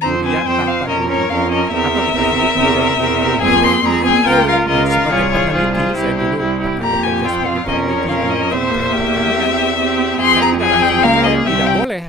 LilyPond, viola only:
\new Staff \with { instrumentName = "Viola" } { \time 4/4 \key f \minor \tempo 4 = 142 c'8 c'8 c'8 c'8 des'8 des'8 des'8 des'8 | c'8 c'8 c'8 c'8 c'8 c'8 c'8 c'8 | c'8 c'8 c'8 c'8 f'8 f'8 f'8 f'8 | f'8 f'8 f'8 f'8 e'8 e'8 e'8 e'8 |
bes4 c'4 des'4 des'4 | c'8 bes4. c'4 c'4 | c'4 c'4 bes4 c'4 | }